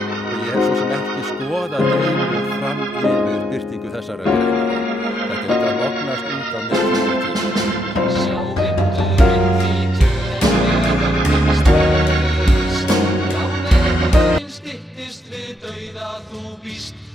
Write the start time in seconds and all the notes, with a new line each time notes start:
Already playing: G#2 G#3 C4 D#4 F#4 C5
0.07 A4
0.14 D#4 F#4 A#4
0.54 G#3 C4 D#4 F#4 C5
1.40 G#4
1.78 C#3 F3 G#3 C4 C#4 D#4 F4 G#4 C5
3.03 G#3 C4 C#4 D#4 D#5
3.10 F4 A#4
3.18 G#4
3.25 F#4
3.34 G#4
4.24 G#3 A#3 C#4 F4 F#4 C#5 F5
4.32 A#3
4.67 A#4
5.09 C5
5.48 A#3 C#4 F4 F#4 A#4 C#5 D#5 F5
6.30 D#5
6.71 A3 C4 F4 G#4 A4 C5, snare
6.79 A4
6.93 snare
7.35 snare
7.56 snare
7.95 A3 C4 F4 C5, mid tom
8.15 mid tom
8.37 C5 A5
8.56 D#5, floor tom
8.78 F5, floor tom
8.98 A5, floor tom
9.17 F#2 G#3 A#3 C#4 F4 F#4 A#4 F5, kick, ride
9.59 A#4, ride
10.01 A#2 C5, kick, ride
10.41 A#1 A#2 D3 G#3 C4 D4 F4 G#4 A#4 D5 F5, snare, clap, ride
10.83 ride
11.24 D2 D#5, ride
11.65 D#2 D#3 F#3 C#4 D#4 F#4 A#4 C#5 D5 F5, kick, ride
11.73 D#5
12.06 ride
12.47 F#2, kick, ride
12.88 C#4 D#4 F#4 A#4 C5, snare, clap, ride
13.30 ride
13.71 E2 F#3 C#4 F4 A#4 C5 D#5, kick, ride
14.11 F2 D#3 A#3 C4 D#4 F4 A#4 D#5, kick, ride